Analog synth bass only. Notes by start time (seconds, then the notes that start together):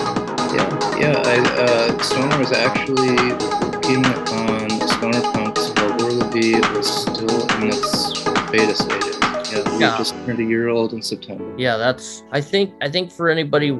0.06 B1
0.27 G#1
0.38 G#1
0.49 G#1
0.71 G#1
0.81 G#1
0.92 G#1
1.14 G#1
1.24 G#1
1.35 G#1
1.57 G#1
1.67 G#1
1.79 G#1
2.00 G#1
2.11 G#2
2.22 A1
2.43 G#1
2.54 G#1
2.65 G#2
9.66 G#1